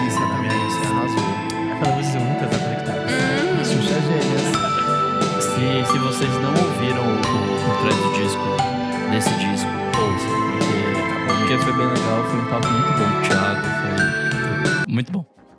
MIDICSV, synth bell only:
0, 0, Header, 1, 2, 480
1, 0, Start_track
1, 0, Key_signature, 1, "major"
1, 0, Tempo, 674157
1, 1314, Time_signature, 4, 2, 24, 8
1, 10569, End_track
2, 0, Start_track
2, 0, Title_t, "Synth bell"
2, 0, Program_c, 0, 98
2, 0, Note_on_c, 0, 83, 88
2, 119, Note_on_c, 0, 84, 83
2, 126, Note_off_c, 0, 83, 0
2, 340, Note_off_c, 0, 84, 0
2, 356, Note_on_c, 0, 83, 105
2, 807, Note_off_c, 0, 83, 0
2, 836, Note_on_c, 0, 81, 76
2, 1318, Note_on_c, 0, 78, 75
2, 1329, Note_off_c, 0, 81, 0
2, 2728, Note_off_c, 0, 78, 0
2, 3239, Note_on_c, 0, 88, 115
2, 4197, Note_on_c, 0, 86, 103
2, 4225, Note_off_c, 0, 88, 0
2, 4887, Note_off_c, 0, 86, 0
2, 5160, Note_on_c, 0, 84, 91
2, 5641, Note_on_c, 0, 83, 95
2, 5651, Note_off_c, 0, 84, 0
2, 6117, Note_on_c, 0, 79, 90
2, 6132, Note_off_c, 0, 83, 0
2, 6598, Note_on_c, 0, 81, 90
2, 6610, Note_off_c, 0, 79, 0
2, 6931, Note_off_c, 0, 81, 0
2, 7078, Note_on_c, 0, 84, 101
2, 8008, Note_off_c, 0, 84, 0
2, 8042, Note_on_c, 0, 86, 103
2, 8730, Note_off_c, 0, 86, 0
2, 9006, Note_on_c, 0, 88, 90
2, 9484, Note_on_c, 0, 90, 98
2, 9494, Note_off_c, 0, 88, 0
2, 9965, Note_on_c, 0, 91, 112
2, 9973, Note_off_c, 0, 90, 0
2, 10448, Note_on_c, 0, 90, 103
2, 10454, Note_off_c, 0, 91, 0
2, 10569, Note_off_c, 0, 90, 0
2, 10569, End_track
0, 0, End_of_file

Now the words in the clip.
lista na também, minha assim, lista. arrasou. Vai falamos juntas, a conectadas. Hum. Xuxa Gêmeas. Se, se vocês não ouviram o, o Por Trás do Disco, desse disco, ouçam. Porque, Tá bom porque foi bem legal, foi um papo muito bom com o Thiago, foi, foi muito bom.